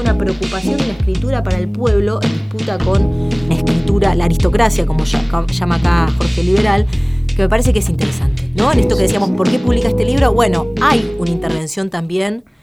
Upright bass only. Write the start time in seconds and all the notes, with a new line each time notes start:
Already playing: G#1
1.15 G#1
1.51 G#2
2.80 E1
4.04 E1
5.48 B1
6.93 E1
7.65 B1
7.86 E1
8.74 G#1
9.82 G#1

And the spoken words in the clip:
una preocupación de una escritura para el pueblo en disputa con la escritura, la aristocracia, como ya- llama acá Jorge Liberal, que me parece que es interesante, ¿no? en esto que decíamos, sí, ¿por qué publica este libro? Bueno, hay una intervención también